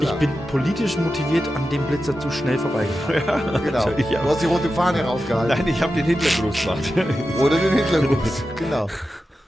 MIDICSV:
0, 0, Header, 1, 13, 480
1, 0, Start_track
1, 0, Key_signature, -1, "minor"
1, 0, Tempo, 793651
1, 341, Time_signature, 4, 2, 24, 8
1, 2737, Tempo, 815217
1, 5249, End_track
2, 0, Start_track
2, 0, Title_t, "Oboe"
2, 0, Program_c, 0, 68
2, 101, Note_on_c, 0, 79, 56
2, 198, Note_off_c, 0, 79, 0
2, 328, Note_on_c, 0, 77, 70
2, 425, Note_off_c, 0, 77, 0
2, 582, Note_on_c, 0, 77, 59
2, 679, Note_off_c, 0, 77, 0
2, 822, Note_on_c, 0, 77, 63
2, 919, Note_off_c, 0, 77, 0
2, 1074, Note_on_c, 0, 77, 58
2, 1170, Note_off_c, 0, 77, 0
2, 1304, Note_on_c, 0, 77, 66
2, 1401, Note_off_c, 0, 77, 0
2, 1548, Note_on_c, 0, 77, 59
2, 1644, Note_off_c, 0, 77, 0
2, 1795, Note_on_c, 0, 77, 60
2, 1892, Note_off_c, 0, 77, 0
2, 2028, Note_on_c, 0, 77, 58
2, 2125, Note_off_c, 0, 77, 0
2, 2268, Note_on_c, 0, 76, 67
2, 2365, Note_off_c, 0, 76, 0
2, 2502, Note_on_c, 0, 76, 56
2, 2599, Note_off_c, 0, 76, 0
2, 2749, Note_on_c, 0, 76, 61
2, 2844, Note_off_c, 0, 76, 0
2, 2974, Note_on_c, 0, 76, 54
2, 3068, Note_off_c, 0, 76, 0
2, 3209, Note_on_c, 0, 77, 64
2, 3303, Note_off_c, 0, 77, 0
2, 3451, Note_on_c, 0, 77, 53
2, 3545, Note_off_c, 0, 77, 0
2, 3701, Note_on_c, 0, 77, 58
2, 3795, Note_off_c, 0, 77, 0
2, 3933, Note_on_c, 0, 77, 53
2, 4027, Note_off_c, 0, 77, 0
2, 4196, Note_on_c, 0, 76, 63
2, 4290, Note_off_c, 0, 76, 0
2, 4426, Note_on_c, 0, 76, 54
2, 4520, Note_off_c, 0, 76, 0
2, 4669, Note_on_c, 0, 76, 57
2, 4763, Note_off_c, 0, 76, 0
2, 4911, Note_on_c, 0, 76, 50
2, 5005, Note_off_c, 0, 76, 0
2, 5158, Note_on_c, 0, 76, 57
2, 5249, Note_off_c, 0, 76, 0
2, 5249, End_track
3, 0, Start_track
3, 0, Title_t, "Violin section"
3, 0, Program_c, 1, 48
3, 0, Note_on_c, 1, 77, 86
3, 97, Note_off_c, 1, 77, 0
3, 103, Note_on_c, 1, 76, 86
3, 222, Note_off_c, 1, 76, 0
3, 228, Note_on_c, 1, 73, 83
3, 344, Note_off_c, 1, 73, 0
3, 349, Note_on_c, 1, 74, 107
3, 1067, Note_on_c, 1, 76, 90
3, 1069, Note_off_c, 1, 74, 0
3, 1302, Note_off_c, 1, 76, 0
3, 1310, Note_on_c, 1, 74, 92
3, 1894, Note_off_c, 1, 74, 0
3, 1910, Note_on_c, 1, 77, 88
3, 2025, Note_off_c, 1, 77, 0
3, 2027, Note_on_c, 1, 79, 91
3, 2221, Note_off_c, 1, 79, 0
3, 2225, Note_on_c, 1, 82, 65
3, 2261, Note_off_c, 1, 82, 0
3, 2266, Note_on_c, 1, 81, 108
3, 2976, Note_off_c, 1, 81, 0
3, 2977, Note_on_c, 1, 79, 88
3, 3211, Note_off_c, 1, 79, 0
3, 3217, Note_on_c, 1, 77, 98
3, 3938, Note_off_c, 1, 77, 0
3, 3943, Note_on_c, 1, 76, 93
3, 4184, Note_off_c, 1, 76, 0
3, 4190, Note_on_c, 1, 85, 125
3, 4902, Note_off_c, 1, 85, 0
3, 4906, Note_on_c, 1, 83, 85
3, 5139, Note_off_c, 1, 83, 0
3, 5145, Note_on_c, 1, 81, 88
3, 5249, Note_off_c, 1, 81, 0
3, 5249, End_track
4, 0, Start_track
4, 0, Title_t, "Flute"
4, 0, Program_c, 2, 73
4, 0, Note_on_c, 2, 69, 73
4, 94, Note_on_c, 2, 67, 75
4, 104, Note_off_c, 2, 69, 0
4, 221, Note_on_c, 2, 64, 75
4, 230, Note_off_c, 2, 67, 0
4, 346, Note_on_c, 2, 65, 96
4, 355, Note_off_c, 2, 64, 0
4, 1074, Note_on_c, 2, 67, 79
4, 1083, Note_off_c, 2, 65, 0
4, 1320, Note_on_c, 2, 65, 88
4, 1329, Note_off_c, 2, 67, 0
4, 1904, Note_off_c, 2, 65, 0
4, 1908, Note_on_c, 2, 69, 74
4, 2022, Note_off_c, 2, 69, 0
4, 2041, Note_on_c, 2, 70, 81
4, 2269, Note_on_c, 2, 73, 107
4, 2278, Note_off_c, 2, 70, 0
4, 2972, Note_on_c, 2, 70, 79
4, 2981, Note_off_c, 2, 73, 0
4, 3210, Note_on_c, 2, 69, 92
4, 3218, Note_off_c, 2, 70, 0
4, 3783, Note_off_c, 2, 69, 0
4, 3932, Note_on_c, 2, 67, 81
4, 4185, Note_on_c, 2, 76, 112
4, 4194, Note_off_c, 2, 67, 0
4, 4899, Note_on_c, 2, 74, 76
4, 4908, Note_off_c, 2, 76, 0
4, 5136, Note_off_c, 2, 74, 0
4, 5138, Note_on_c, 2, 73, 89
4, 5249, Note_off_c, 2, 73, 0
4, 5249, End_track
5, 0, Start_track
5, 0, Title_t, "Clarinet"
5, 0, Program_c, 3, 71
5, 0, Note_on_c, 3, 69, 85
5, 339, Note_off_c, 3, 69, 0
5, 342, Note_on_c, 3, 67, 87
5, 817, Note_on_c, 3, 65, 71
5, 826, Note_off_c, 3, 67, 0
5, 1076, Note_on_c, 3, 62, 66
5, 1085, Note_off_c, 3, 65, 0
5, 1315, Note_on_c, 3, 65, 76
5, 1324, Note_off_c, 3, 62, 0
5, 1550, Note_off_c, 3, 65, 0
5, 1552, Note_on_c, 3, 67, 75
5, 1790, Note_on_c, 3, 69, 91
5, 1799, Note_off_c, 3, 67, 0
5, 2576, Note_off_c, 3, 69, 0
5, 2749, Note_on_c, 3, 64, 74
5, 3217, Note_on_c, 3, 65, 73
5, 3226, Note_off_c, 3, 64, 0
5, 3701, Note_on_c, 3, 69, 72
5, 3710, Note_off_c, 3, 65, 0
5, 3941, Note_on_c, 3, 67, 68
5, 3950, Note_off_c, 3, 69, 0
5, 4188, Note_off_c, 3, 67, 0
5, 4194, Note_on_c, 3, 66, 89
5, 5122, Note_off_c, 3, 66, 0
5, 5136, Note_on_c, 3, 64, 70
5, 5249, Note_off_c, 3, 64, 0
5, 5249, End_track
6, 0, Start_track
6, 0, Title_t, "Trumpet"
6, 0, Program_c, 4, 56
6, 0, Note_on_c, 4, 65, 74
6, 99, Note_on_c, 4, 64, 73
6, 108, Note_off_c, 4, 65, 0
6, 224, Note_on_c, 4, 61, 70
6, 233, Note_off_c, 4, 64, 0
6, 340, Note_off_c, 4, 61, 0
6, 343, Note_on_c, 4, 62, 90
6, 1067, Note_on_c, 4, 64, 79
6, 1077, Note_off_c, 4, 62, 0
6, 1307, Note_on_c, 4, 62, 83
6, 1316, Note_off_c, 4, 64, 0
6, 1908, Note_on_c, 4, 65, 70
6, 1917, Note_off_c, 4, 62, 0
6, 2029, Note_on_c, 4, 67, 77
6, 2038, Note_off_c, 4, 65, 0
6, 2260, Note_on_c, 4, 69, 94
6, 2270, Note_off_c, 4, 67, 0
6, 2973, Note_off_c, 4, 69, 0
6, 2977, Note_on_c, 4, 67, 83
6, 3213, Note_on_c, 4, 65, 76
6, 3222, Note_off_c, 4, 67, 0
6, 3938, Note_on_c, 4, 64, 67
6, 3947, Note_off_c, 4, 65, 0
6, 4183, Note_off_c, 4, 64, 0
6, 4187, Note_on_c, 4, 73, 98
6, 4902, Note_on_c, 4, 71, 76
6, 4911, Note_off_c, 4, 73, 0
6, 5137, Note_on_c, 4, 69, 80
6, 5146, Note_off_c, 4, 71, 0
6, 5249, Note_off_c, 4, 69, 0
6, 5249, End_track
7, 0, Start_track
7, 0, Title_t, "Violin section"
7, 0, Program_c, 5, 48
7, 0, Note_on_c, 5, 57, 76
7, 0, Note_on_c, 5, 67, 76
7, 320, Note_off_c, 5, 57, 0
7, 320, Note_off_c, 5, 67, 0
7, 348, Note_on_c, 5, 57, 72
7, 348, Note_on_c, 5, 65, 77
7, 1290, Note_off_c, 5, 57, 0
7, 1290, Note_off_c, 5, 65, 0
7, 1299, Note_on_c, 5, 57, 83
7, 1299, Note_on_c, 5, 65, 79
7, 2236, Note_off_c, 5, 57, 0
7, 2236, Note_off_c, 5, 65, 0
7, 2258, Note_on_c, 5, 57, 71
7, 2263, Note_on_c, 5, 64, 73
7, 3190, Note_off_c, 5, 57, 0
7, 3193, Note_off_c, 5, 64, 0
7, 3220, Note_on_c, 5, 65, 72
7, 3224, Note_on_c, 5, 57, 74
7, 4173, Note_off_c, 5, 57, 0
7, 4190, Note_off_c, 5, 65, 0
7, 4190, Note_on_c, 5, 64, 72
7, 4191, Note_on_c, 5, 59, 68
7, 5119, Note_off_c, 5, 64, 0
7, 5120, Note_off_c, 5, 59, 0
7, 5139, Note_on_c, 5, 57, 72
7, 5141, Note_on_c, 5, 64, 65
7, 5249, Note_off_c, 5, 57, 0
7, 5249, Note_off_c, 5, 64, 0
7, 5249, End_track
8, 0, Start_track
8, 0, Title_t, "French horn section"
8, 0, Program_c, 6, 60
8, 0, Note_on_c, 6, 57, 65
8, 0, Note_on_c, 6, 67, 59
8, 234, Note_off_c, 6, 57, 0
8, 234, Note_off_c, 6, 67, 0
8, 337, Note_on_c, 6, 57, 64
8, 339, Note_on_c, 6, 65, 67
8, 2232, Note_off_c, 6, 57, 0
8, 2256, Note_on_c, 6, 57, 69
8, 2258, Note_off_c, 6, 65, 0
8, 2258, Note_on_c, 6, 64, 61
8, 2429, Note_off_c, 6, 57, 0
8, 2430, Note_off_c, 6, 64, 0
8, 3208, Note_on_c, 6, 57, 68
8, 3209, Note_on_c, 6, 65, 63
8, 3382, Note_off_c, 6, 57, 0
8, 3383, Note_off_c, 6, 65, 0
8, 4188, Note_on_c, 6, 64, 57
8, 4191, Note_on_c, 6, 56, 57
8, 4362, Note_off_c, 6, 64, 0
8, 4364, Note_off_c, 6, 56, 0
8, 5131, Note_on_c, 6, 64, 62
8, 5132, Note_on_c, 6, 55, 62
8, 5249, Note_off_c, 6, 55, 0
8, 5249, Note_off_c, 6, 64, 0
8, 5249, End_track
9, 0, Start_track
9, 0, Title_t, "Bassoon"
9, 0, Program_c, 7, 70
9, 102, Note_on_c, 7, 57, 67
9, 199, Note_off_c, 7, 57, 0
9, 349, Note_on_c, 7, 57, 63
9, 446, Note_off_c, 7, 57, 0
9, 588, Note_on_c, 7, 57, 67
9, 685, Note_off_c, 7, 57, 0
9, 827, Note_on_c, 7, 57, 64
9, 924, Note_off_c, 7, 57, 0
9, 1064, Note_on_c, 7, 57, 56
9, 1161, Note_off_c, 7, 57, 0
9, 1313, Note_on_c, 7, 57, 64
9, 1410, Note_off_c, 7, 57, 0
9, 1551, Note_on_c, 7, 57, 56
9, 1648, Note_off_c, 7, 57, 0
9, 1781, Note_on_c, 7, 57, 60
9, 1878, Note_off_c, 7, 57, 0
9, 2021, Note_on_c, 7, 57, 66
9, 2118, Note_off_c, 7, 57, 0
9, 2260, Note_on_c, 7, 57, 68
9, 2357, Note_off_c, 7, 57, 0
9, 2497, Note_on_c, 7, 57, 58
9, 2594, Note_off_c, 7, 57, 0
9, 2743, Note_on_c, 7, 57, 57
9, 2837, Note_off_c, 7, 57, 0
9, 2975, Note_on_c, 7, 57, 59
9, 3069, Note_off_c, 7, 57, 0
9, 3212, Note_on_c, 7, 57, 64
9, 3306, Note_off_c, 7, 57, 0
9, 3444, Note_on_c, 7, 57, 60
9, 3538, Note_off_c, 7, 57, 0
9, 3683, Note_on_c, 7, 57, 66
9, 3777, Note_off_c, 7, 57, 0
9, 3936, Note_on_c, 7, 57, 58
9, 4030, Note_off_c, 7, 57, 0
9, 4194, Note_on_c, 7, 56, 64
9, 4288, Note_off_c, 7, 56, 0
9, 4430, Note_on_c, 7, 56, 56
9, 4524, Note_off_c, 7, 56, 0
9, 4666, Note_on_c, 7, 56, 56
9, 4760, Note_off_c, 7, 56, 0
9, 4902, Note_on_c, 7, 56, 51
9, 4996, Note_off_c, 7, 56, 0
9, 5148, Note_on_c, 7, 55, 63
9, 5242, Note_off_c, 7, 55, 0
9, 5249, End_track
10, 0, Start_track
10, 0, Title_t, "Viola section"
10, 0, Program_c, 8, 48
10, 0, Note_on_c, 8, 52, 80
10, 0, Note_on_c, 8, 57, 72
10, 319, Note_off_c, 8, 52, 0
10, 320, Note_off_c, 8, 57, 0
10, 340, Note_on_c, 8, 50, 76
10, 343, Note_on_c, 8, 57, 79
10, 1288, Note_off_c, 8, 57, 0
10, 1304, Note_off_c, 8, 50, 0
10, 1309, Note_on_c, 8, 57, 82
10, 1311, Note_on_c, 8, 50, 81
10, 2241, Note_off_c, 8, 57, 0
10, 2242, Note_off_c, 8, 50, 0
10, 2260, Note_on_c, 8, 52, 80
10, 2260, Note_on_c, 8, 57, 73
10, 3191, Note_off_c, 8, 57, 0
10, 3207, Note_on_c, 8, 50, 75
10, 3210, Note_off_c, 8, 52, 0
10, 3211, Note_on_c, 8, 57, 82
10, 4164, Note_off_c, 8, 50, 0
10, 4166, Note_off_c, 8, 57, 0
10, 4192, Note_on_c, 8, 56, 70
10, 4194, Note_on_c, 8, 50, 72
10, 5121, Note_off_c, 8, 50, 0
10, 5121, Note_off_c, 8, 56, 0
10, 5138, Note_on_c, 8, 52, 71
10, 5141, Note_on_c, 8, 55, 73
10, 5249, Note_off_c, 8, 52, 0
10, 5249, Note_off_c, 8, 55, 0
10, 5249, End_track
11, 0, Start_track
11, 0, Title_t, "Cello section"
11, 0, Program_c, 10, 48
11, 0, Note_on_c, 10, 53, 75
11, 100, Note_off_c, 10, 53, 0
11, 104, Note_on_c, 10, 52, 76
11, 221, Note_on_c, 10, 49, 70
11, 223, Note_off_c, 10, 52, 0
11, 341, Note_off_c, 10, 49, 0
11, 345, Note_on_c, 10, 50, 77
11, 1053, Note_off_c, 10, 50, 0
11, 1070, Note_on_c, 10, 52, 75
11, 1308, Note_off_c, 10, 52, 0
11, 1316, Note_on_c, 10, 50, 77
11, 1905, Note_on_c, 10, 53, 66
11, 1909, Note_off_c, 10, 50, 0
11, 2023, Note_off_c, 10, 53, 0
11, 2025, Note_on_c, 10, 55, 75
11, 2260, Note_off_c, 10, 55, 0
11, 2268, Note_on_c, 10, 57, 88
11, 2963, Note_off_c, 10, 57, 0
11, 2974, Note_on_c, 10, 55, 82
11, 3208, Note_on_c, 10, 53, 79
11, 3210, Note_off_c, 10, 55, 0
11, 3934, Note_off_c, 10, 53, 0
11, 3936, Note_on_c, 10, 52, 72
11, 4186, Note_off_c, 10, 52, 0
11, 4193, Note_on_c, 10, 61, 89
11, 4889, Note_off_c, 10, 61, 0
11, 4898, Note_on_c, 10, 59, 72
11, 5135, Note_off_c, 10, 59, 0
11, 5141, Note_on_c, 10, 57, 73
11, 5249, Note_off_c, 10, 57, 0
11, 5249, End_track
12, 0, Start_track
12, 0, Title_t, "Timpani"
12, 0, Program_c, 11, 47
12, 344, Note_on_c, 11, 50, 78
12, 1042, Note_off_c, 11, 50, 0
12, 3211, Note_on_c, 11, 50, 76
12, 3912, Note_off_c, 11, 50, 0
12, 4188, Note_on_c, 11, 50, 71
12, 4877, Note_off_c, 11, 50, 0
12, 5249, End_track
13, 0, Start_track
13, 0, Title_t, "Double bass section"
13, 0, Program_c, 12, 48
13, 0, Note_on_c, 12, 37, 68
13, 315, Note_off_c, 12, 37, 0
13, 342, Note_on_c, 12, 38, 67
13, 2235, Note_off_c, 12, 38, 0
13, 2254, Note_on_c, 12, 37, 73
13, 3188, Note_off_c, 12, 37, 0
13, 3216, Note_on_c, 12, 38, 74
13, 5137, Note_on_c, 12, 37, 68
13, 5139, Note_off_c, 12, 38, 0
13, 5249, Note_off_c, 12, 37, 0
13, 5249, End_track
0, 0, End_of_file